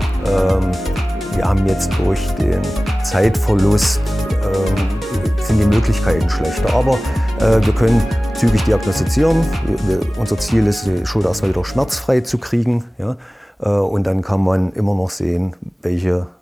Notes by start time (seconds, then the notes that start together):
Already playing: F3 G#3 C4 D#4 F4 G#4 D#5
0.02 D#4, kick, clap, closed hi-hat, shaker
0.13 F1 C4, shaker
0.25 F3 C4 D#4 F4 G#4 D#5 F5, open hi-hat
0.38 C4, closed hi-hat, shaker
0.49 F1 F3 C4 D#4 F4 G#4 C5 D#5, kick, closed hi-hat, shaker
0.62 F4, closed hi-hat, shaker
0.73 F4, open hi-hat
0.85 F1 A#4, closed hi-hat, shaker
0.97 F4 F5, kick, clap, closed hi-hat, shaker
1.09 F4, closed hi-hat, shaker
1.21 F4, open hi-hat
1.33 D#1 F4, closed hi-hat, shaker
1.45 F4, kick, closed hi-hat, shaker
1.57 F4, shaker
1.68 F1 F3 C4 D#4 F4 G#4 D#5, open hi-hat
1.81 F4, closed hi-hat, shaker
1.92 F4, kick, clap, closed hi-hat, shaker
2.04 F1 F4, shaker
2.16 F4, open hi-hat
2.28 F4, closed hi-hat, shaker
2.40 G#1 D#3 G#3 C#4 D#4 G#4 C#5 D#5, kick, closed hi-hat, shaker
2.52 G#4, closed hi-hat, shaker
2.64 G#4, open hi-hat
2.75 G#1 C#5, closed hi-hat, shaker
2.87 G#4 F#5, kick, clap, closed hi-hat, shaker
2.99 G#4, closed hi-hat, shaker
3.11 A#4, open hi-hat
3.23 F#1 G#4, closed hi-hat, shaker
3.35 G#4, kick, closed hi-hat, shaker
3.47 A#4, shaker
3.59 G#1 G#3 D#4 G#4 C#5, open hi-hat
3.71 G#4, closed hi-hat, shaker
3.82 A#4, kick, clap, closed hi-hat, shaker
3.95 G#1 G#4, shaker
4.06 G#3 D#4 G#4 C#5 D#5, open hi-hat
4.19 G#4, closed hi-hat, shaker
4.30 G#1 G#3 D#4 G#4 C#5, kick, closed hi-hat, shaker
4.42 D#4, closed hi-hat, shaker
4.54 D#4, open hi-hat
4.66 G#1 C5, closed hi-hat, shaker
4.78 D#4 C#5, kick, clap, closed hi-hat, shaker
4.90 D#4, closed hi-hat, shaker
5.01 A#4, open hi-hat
5.13 F#1 D#4, closed hi-hat, shaker
5.25 D#4, kick, closed hi-hat, shaker
5.38 F#4, shaker
5.49 D#1 G#3 D#4 G#4 C#5, open hi-hat
5.62 D#4, closed hi-hat, shaker
5.73 F#4, kick, clap, closed hi-hat, shaker
5.86 G#1 D#4, shaker
5.97 D#4, open hi-hat
6.09 D#4, closed hi-hat, shaker
6.20 F#1 F#3 A#3 C#4 F#4 G#4 A#4 C#5 F#5, kick, closed hi-hat, shaker
6.33 C#4, closed hi-hat, shaker
6.45 C#4, open hi-hat
6.57 F#1 G#4, closed hi-hat, shaker
6.68 C#4 A#5, kick, clap, closed hi-hat, shaker
6.81 C#4, closed hi-hat, shaker
6.92 F4, open hi-hat
7.05 C#2 C#4, closed hi-hat, shaker
7.15 C#4, kick, closed hi-hat, shaker
7.28 F4, shaker
7.40 F#1 A#3 C#4 F#4 G#4 C#5, open hi-hat
7.52 C#4, closed hi-hat, shaker
7.63 F4, kick, clap, closed hi-hat, shaker
7.76 F#1 C#4, shaker
7.87 A#3 C#4 F#4 G#4 C#5 G#5, open hi-hat
8.00 C#4, closed hi-hat, shaker
8.11 F#1 A#3 C#4 F#4 G#4 A#4 C#5, kick, closed hi-hat, shaker
8.24 C#4, closed hi-hat, shaker
8.35 C#4, open hi-hat
8.47 F#1 G#4, closed hi-hat, shaker
8.59 C#4 G#5, kick, clap, closed hi-hat, shaker
8.71 C#4, closed hi-hat, shaker
8.83 F4, open hi-hat
8.95 C#2 C#4, closed hi-hat, shaker
9.06 C#4, kick, closed hi-hat, shaker
9.19 F4, shaker
9.30 F#1 A#3 C#4 F#4 G#4 C#5, open hi-hat
9.43 C#4, closed hi-hat, shaker
9.54 F4, kick, clap, closed hi-hat, shaker
9.66 F#1 C#4, shaker
9.78 C#4, open hi-hat
9.90 C#4, closed hi-hat, shaker
10.02 G#1 D#3 G#3 C#4 D#4 G#4 C#5 D#5, kick, closed hi-hat, shaker
10.14 D#4, closed hi-hat, shaker
10.26 D#4, open hi-hat
10.38 G#1 C5, closed hi-hat, shaker
10.49 D#4 F#5, kick, clap, closed hi-hat, shaker
10.61 D#4, closed hi-hat, shaker
10.73 G#4, open hi-hat
10.86 F#1 D#4, closed hi-hat, shaker
10.97 D#4, kick, closed hi-hat, shaker
11.09 G#4, shaker
11.21 G#1 G#3 D#4 G#4 C#5, open hi-hat
11.33 D#4, closed hi-hat, shaker
11.45 G#4, kick, clap, closed hi-hat, shaker
11.57 G#1 D#4, shaker
11.68 G#3 D#4 G#4 C#5 F5, open hi-hat
11.81 D#4, closed hi-hat, shaker
11.92 G#1 G#3 A#3 D#4 G#4 C#5, kick, closed hi-hat, shaker
12.05 G#3, closed hi-hat, shaker
12.16 G#3, open hi-hat
12.28 G#1 F#4, closed hi-hat, shaker
12.40 G#3 C#5, kick, clap, closed hi-hat, shaker
12.52 G#3, closed hi-hat, shaker
12.64 D#4, open hi-hat
12.76 F#1 G#3, closed hi-hat, shaker
12.87 G#3, kick, closed hi-hat, shaker
13.00 C#4, closed hi-hat, shaker
13.11 D#1 G#3 D#4 G#4 C#5, open hi-hat
13.24 G#3, closed hi-hat, shaker
13.35 C#4, kick, clap, closed hi-hat, shaker
13.47 G#1 G#3, closed hi-hat, shaker
13.59 G#3, open hi-hat
13.71 G#3, closed hi-hat, shaker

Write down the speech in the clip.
ähm, wir haben jetzt durch den Zeitverlust ähm, sind die Möglichkeiten schlechter. Aber äh, wir können zügig diagnostizieren. Wir, unser Ziel ist, die Schulter erstmal wieder schmerzfrei zu kriegen. Ja? Äh, und dann kann man immer noch sehen, welche